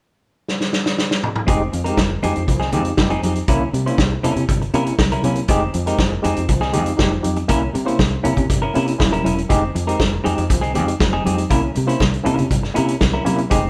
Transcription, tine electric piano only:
1.48 1.61 G#3 medium
1.48 1.61 D#4 medium
1.48 1.62 G4 medium
1.74 1.86 F3 soft
1.87 1.99 G#3 medium
1.87 2.00 D#4 medium
1.87 2.00 G4 medium
2.01 2.12 F3 medium
2.24 2.37 G#3 medium
2.24 2.35 D#4 medium
2.24 2.35 G4 medium
2.36 2.41 D#4 soft
2.36 2.41 G4 soft
2.49 2.61 F3 medium
2.73 2.86 G#3 medium
2.73 2.86 D#4 medium
2.73 2.86 G4 medium
2.87 2.91 D#4 soft
2.87 2.92 G4 soft
2.99 3.12 D#4 medium
2.99 3.12 G4 medium
3.12 3.24 F3 medium
3.25 3.37 D#4 medium
3.25 3.37 G4 medium
3.50 3.62 A#3 medium
3.50 3.62 C#4 medium
3.50 3.62 E4 loud
3.75 3.87 C3 soft
3.75 3.87 G3 soft
3.88 4.00 A#3 medium
3.88 4.00 C#4 medium
3.88 4.01 E4 medium
4.00 4.12 C3 medium
4.00 4.12 G3 medium
4.24 4.37 A#3 medium
4.24 4.36 C#4 medium
4.24 4.36 E4 medium
4.37 4.42 C#4 soft
4.37 4.42 E4 soft
4.49 4.62 C3 medium
4.49 4.62 G3 medium
4.74 4.87 A#3 medium
4.74 4.87 C#4 medium
4.74 4.87 E4 medium
4.88 4.92 C#4 soft
4.88 4.92 E4 soft
5.00 5.05 C#4 soft
5.00 5.05 E4 soft
5.13 5.25 C3 medium
5.13 5.25 G3 medium
5.24 5.37 A#3 medium
5.24 5.37 C#4 medium
5.24 5.38 E4 medium
5.49 5.62 G#3 medium
5.49 5.62 D#4 medium
5.49 5.62 G4 loud
5.74 5.87 F3 medium
5.86 5.99 G#3 medium
5.86 5.99 D#4 medium
5.86 5.99 G4 medium
5.98 6.11 F3 medium
6.22 6.36 G#3 medium
6.22 6.34 D#4 medium
6.22 6.35 G4 medium
6.35 6.41 D#4 soft
6.35 6.41 G4 soft
6.48 6.62 F3 medium
6.73 6.87 G#3 medium
6.73 6.85 D#4 medium
6.73 6.85 G4 medium
6.86 6.92 D#4 soft
6.86 6.92 G4 soft
6.97 7.11 D#4 medium
6.97 7.12 G4 medium
7.11 7.24 F3 medium
7.23 7.37 D#4 medium
7.23 7.37 G4 medium
7.48 7.62 A#3 medium
7.48 7.62 C#4 medium
7.48 7.62 E4 medium
7.73 7.87 C3 medium
7.73 7.87 G3 soft
7.85 7.99 A#3 medium
7.85 7.99 C#4 medium
7.85 7.99 E4 medium
7.98 8.12 C3 medium
7.98 8.12 G3 medium
8.23 8.37 A#3 medium
8.23 8.35 C#4 medium
8.23 8.35 E4 medium
8.36 8.42 C#4 soft
8.36 8.42 E4 soft
8.49 8.62 C3 medium
8.49 8.62 G3 medium
8.74 8.87 A#3 medium
8.74 8.85 C#4 medium
8.74 8.85 E4 medium
8.87 8.92 C#4 soft
8.87 8.92 E4 soft
8.98 9.12 C#4 medium
8.98 9.12 E4 medium
9.12 9.25 C3 medium
9.12 9.25 G3 medium
9.24 9.38 C#4 medium
9.24 9.38 E4 medium
9.49 9.63 G#3 medium
9.49 9.63 D#4 medium
9.49 9.63 G4 loud
9.75 9.88 F3 soft
9.87 10.01 G#3 medium
9.87 10.01 D#4 medium
9.87 10.01 G4 medium
10.00 10.13 F3 medium
10.24 10.38 G#3 medium
10.24 10.36 D#4 medium
10.24 10.37 G4 medium
10.37 10.43 D#4 soft
10.37 10.43 G4 soft
10.50 10.63 F3 medium
10.75 10.88 G#3 medium
10.75 10.87 D#4 medium
10.75 10.87 G4 medium
10.88 10.93 D#4 soft
10.88 10.93 G4 soft
11.00 11.13 F3 medium
11.25 11.38 G#3 medium
11.25 11.37 D#4 medium
11.25 11.37 G4 medium
11.38 11.43 D#4 soft
11.38 11.43 G4 soft
11.50 11.63 A#3 medium
11.50 11.64 C#4 medium
11.50 11.64 E4 medium
11.75 11.89 C3 medium
11.75 11.88 G3 soft
11.86 12.00 A#3 medium
11.86 12.01 C#4 medium
11.86 12.01 E4 medium
12.00 12.14 C3 soft
12.00 12.14 G3 medium
12.23 12.38 A#3 medium
12.23 12.35 C#4 medium
12.23 12.35 E4 medium
12.36 12.42 C#4 soft
12.36 12.42 E4 soft
12.49 12.63 C3 medium
12.49 12.63 G3 medium
12.74 12.88 A#3 medium
12.74 12.85 C#4 medium
12.74 12.85 E4 medium
12.86 12.93 C#4 soft
12.86 12.93 E4 soft
13.25 13.39 A#3 medium
13.25 13.39 C#4 medium
13.25 13.39 E4 medium
13.50 13.64 G#3 medium
13.50 13.64 D#4 medium
13.50 13.64 G4 medium

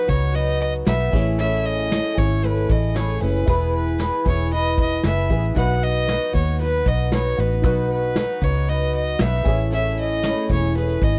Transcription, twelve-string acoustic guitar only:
0.07 0.33 B3 soft
0.07 0.34 D#4 medium
0.07 0.34 F#4 soft
0.33 0.84 F#3 medium
0.33 0.85 B3 medium
0.33 0.86 D#4 medium
0.33 0.87 F#4 medium
0.85 1.12 F#3 medium
0.85 1.13 B3 medium
0.85 1.12 D#4 medium
0.85 1.11 F#4 medium
1.11 1.38 C#4 soft
1.11 1.39 E4 medium
1.11 1.38 G#4 medium
1.38 1.89 A3 medium
1.38 1.89 C#4 medium
1.38 1.91 E4 medium
1.38 1.92 G#4 medium
1.90 2.17 A3 medium
1.90 2.17 C#4 medium
1.90 2.16 E4 medium
1.90 2.14 G#4 medium
2.15 2.42 C#4 soft
2.15 2.43 E4 soft
2.15 2.42 G#4 medium
2.42 2.93 A3 medium
2.42 2.95 C#4 medium
2.42 2.96 E4 medium
2.42 2.97 G#4 medium
2.94 3.21 A3 medium
2.94 3.22 C#4 medium
2.94 3.21 E4 medium
2.94 3.19 G#4 medium
3.21 3.47 C#4 soft
3.21 3.47 E4 medium
3.21 3.47 G#4 medium
3.47 3.97 E3 medium
3.47 3.99 B3 medium
3.47 4.00 E4 medium
3.47 4.00 G#4 medium
3.99 4.25 E3 medium
3.99 4.26 B3 medium
3.99 4.25 E4 medium
3.99 4.23 G#4 medium
4.24 4.51 B3 soft
4.24 4.52 E4 soft
4.24 4.51 G#4 medium
4.51 5.02 E3 medium
4.51 5.04 B3 medium
4.51 5.04 E4 medium
4.51 5.05 G#4 medium
5.03 5.29 E3 medium
5.03 5.30 B3 medium
5.03 5.30 E4 medium
5.03 5.29 G#4 medium
5.30 5.55 B3 soft
5.30 5.56 E4 soft
5.30 5.56 G#4 medium
5.55 6.07 B2 medium
5.55 6.05 F#3 medium
5.55 6.07 B3 medium
5.55 6.08 D#4 medium
5.55 6.08 F#4 medium
6.07 6.33 F#3 medium
6.07 6.34 B3 medium
6.07 6.33 D#4 medium
6.07 6.32 F#4 medium
6.33 6.59 B3 soft
6.33 6.60 D#4 soft
6.33 6.59 F#4 medium
6.59 7.10 F#3 soft
6.59 7.11 B3 medium
6.59 7.12 D#4 medium
6.59 7.13 F#4 medium
7.12 7.38 F#3 medium
7.12 7.38 B3 medium
7.12 7.39 D#4 medium
7.12 7.36 F#4 medium
7.37 7.64 B3 soft
7.37 7.64 D#4 soft
7.37 7.64 F#4 medium
7.64 8.16 B2 medium
7.64 8.15 F#3 medium
7.64 8.16 B3 medium
7.64 8.17 D#4 medium
7.64 8.17 F#4 medium
8.16 8.42 F#3 medium
8.16 8.42 B3 medium
8.16 8.41 D#4 medium
8.16 8.40 F#4 medium
8.41 8.67 B3 soft
8.41 8.68 D#4 medium
8.41 8.67 F#4 soft
8.67 9.18 F#3 medium
8.67 9.19 B3 medium
8.67 9.20 D#4 medium
8.67 9.20 F#4 medium
9.19 9.45 F#3 medium
9.19 9.46 B3 medium
9.19 9.46 D#4 medium
9.19 9.44 F#4 medium
9.44 9.70 C#4 soft
9.44 9.71 E4 medium
9.44 9.71 G#4 medium
9.70 10.21 A3 medium
9.70 10.23 C#4 medium
9.70 10.24 E4 medium
9.70 10.24 G#4 medium
10.22 10.49 A3 medium
10.22 10.50 C#4 medium
10.22 10.49 E4 medium
10.22 10.48 G#4 medium
10.49 10.75 C#4 soft
10.49 10.76 E4 soft
10.49 10.75 G#4 medium
10.75 11.19 A3 medium
10.75 11.19 C#4 medium
10.75 11.19 E4 medium
10.75 11.19 G#4 medium

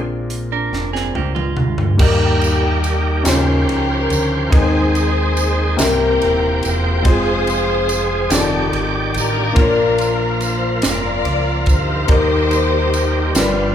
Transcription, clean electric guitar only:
0.52 0.92 D4 soft
0.52 0.92 A#4 soft
0.93 1.14 C4 medium
0.93 1.14 G#4 medium
1.16 1.36 A#3 medium
1.16 1.34 G4 medium
1.35 1.96 G#3 soft
1.35 1.96 F4 medium

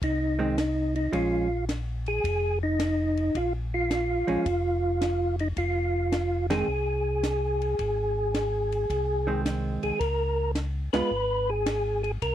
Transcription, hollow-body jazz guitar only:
0.39 0.55 D#3 medium
0.39 0.55 G#3 medium
0.39 0.56 C4 medium
1.12 1.46 F3 medium
1.12 1.47 G#3 medium
1.12 1.47 C#4 medium
4.27 4.44 F3 medium
4.27 4.44 G#3 medium
4.27 4.45 C#4 medium
6.50 6.66 D#3 medium
6.50 6.66 G#3 medium
6.50 6.67 C4 medium
9.27 9.97 D#3 soft
9.27 9.97 G#3 medium
9.27 9.97 C4 medium
10.94 11.10 G#3 medium
10.94 11.10 B3 medium
10.94 11.10 F4 medium

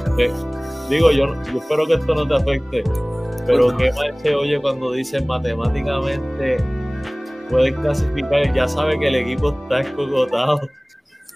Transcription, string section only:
0.00 2.82 E5 medium
0.06 2.83 C4 medium
0.06 2.83 B5 medium
0.06 2.83 D6 medium
2.85 5.62 A4 medium
2.85 5.62 G5 medium
2.85 5.62 A5 medium
5.63 8.41 C5 medium
5.63 10.38 E5 medium
5.63 8.41 F#5 medium
5.63 10.38 D6 medium
8.45 10.38 B4 medium
8.45 10.38 D5 medium

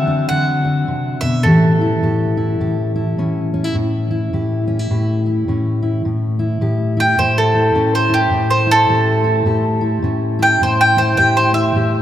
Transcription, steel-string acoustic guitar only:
0.00 0.29 D3 medium
0.00 1.42 F#3 medium
0.00 1.43 C4 medium
0.00 0.29 F#4 medium
0.07 0.64 D4 medium
0.31 0.88 D3 medium
0.31 1.46 F#4 medium
0.65 1.42 D4 medium
0.88 1.22 C3 medium
1.22 1.45 B2 medium
1.45 2.02 A2 medium
1.45 6.04 E3 medium
1.45 3.19 C#4 medium
1.45 1.81 E4 medium
1.45 2.03 G4 medium
1.81 2.37 E4 medium
2.03 2.60 A2 medium
2.03 2.61 G4 medium
2.37 2.95 E4 medium
2.60 3.18 A2 medium
2.60 3.78 G4 medium
2.96 3.53 E4 medium
3.18 3.74 A2 medium
3.18 3.54 C#4 medium
3.54 3.64 C#4 medium
3.64 3.75 E4 medium
3.75 4.32 A2 medium
4.11 4.67 E4 medium
4.33 4.89 A2 medium
4.33 4.90 G4 medium
4.68 4.79 C#4 medium
4.79 5.24 E4 soft
4.91 5.47 A2 medium
4.91 6.02 G4 medium
5.26 5.81 E4 soft
5.48 6.02 A2 medium
5.48 6.02 C#4 medium
5.82 6.02 E4 medium
6.05 6.61 A2 medium
6.39 6.96 E4 medium
6.61 7.18 A2 medium
6.61 7.19 G4 medium
6.97 7.54 E4 medium
7.19 7.74 A2 medium
7.19 8.34 G4 medium
7.54 8.09 E4 medium
7.75 8.30 A2 medium
7.75 8.93 C#4 medium
8.09 8.66 E4 medium
8.31 8.89 A2 medium
8.67 9.24 E4 medium
8.89 9.45 A2 medium
8.89 9.46 G4 medium
9.24 9.81 E4 medium
9.46 10.02 A2 medium
9.46 10.64 G4 medium
9.81 10.39 E4 medium
10.03 10.61 A2 medium
10.03 11.22 C#4 medium
10.39 10.96 E4 medium
10.61 11.18 A2 medium
10.97 11.53 E4 medium
11.18 11.75 A2 medium
11.18 11.76 G4 medium
11.53 12.02 E4 medium
11.75 12.02 A2 medium
11.75 12.02 G4 medium

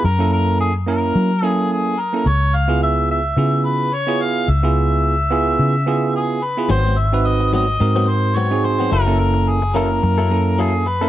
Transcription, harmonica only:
0.05 0.30 A#4 loud
0.33 0.58 A#4 medium
0.61 0.73 G#4 medium
0.89 1.46 A#4 medium
1.46 1.72 G#4 medium
1.72 2.01 G#4 medium
1.99 2.29 A#4 medium
2.28 2.56 C#5 loud
2.55 2.82 F5 loud
2.83 3.08 E5 loud
3.11 3.67 E5 medium
3.65 3.95 B4 medium
3.94 4.23 C#5 medium
4.22 4.51 F5 medium
4.49 6.15 E5 loud
6.16 6.45 G#4 medium
6.43 6.70 B4 medium
6.71 7.00 C5 loud
6.98 7.28 E5 medium
7.26 7.53 D#5 medium
7.54 8.11 D#5 medium
8.09 8.38 C5 medium
8.37 8.66 C#5 medium
8.64 8.91 C5 medium
8.92 9.18 A#4 loud
9.20 9.50 A#4 medium
9.48 9.78 G#4 medium
9.76 10.61 A#4 medium
10.60 10.89 G#4 medium
10.87 11.08 B4 medium

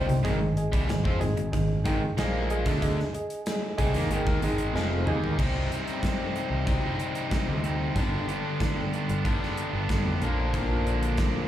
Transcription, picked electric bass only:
0.09 0.24 C2 medium
0.25 0.40 G#1 loud
0.41 0.71 G#1 medium
0.73 0.87 C2 medium
0.88 1.04 G#1 medium
1.05 1.20 F2 medium
1.21 1.36 G#1 medium
1.36 1.52 G#1 medium
1.54 1.84 G#1 medium
1.86 2.01 G#1 medium
2.02 muted picked electric bass stroke soft
2.17 2.62 A#1 medium
2.66 2.96 D2 medium
3.79 3.94 C2 medium
3.95 4.09 D#2 medium
4.09 4.25 G#1 medium
4.27 4.42 D#2 medium
4.42 4.72 G#1 medium
4.73 5.04 F1 medium
5.06 5.36 D#2 medium
5.39 5.65 C2 loud
6.50 6.77 C2 medium
7.48 7.88 D2 medium
7.96 8.23 G1 medium
9.09 9.36 G1 medium
9.73 9.87 G1 medium
9.90 10.03 G2 medium
10.06 10.19 F2 medium
10.22 11.28 A#1 medium

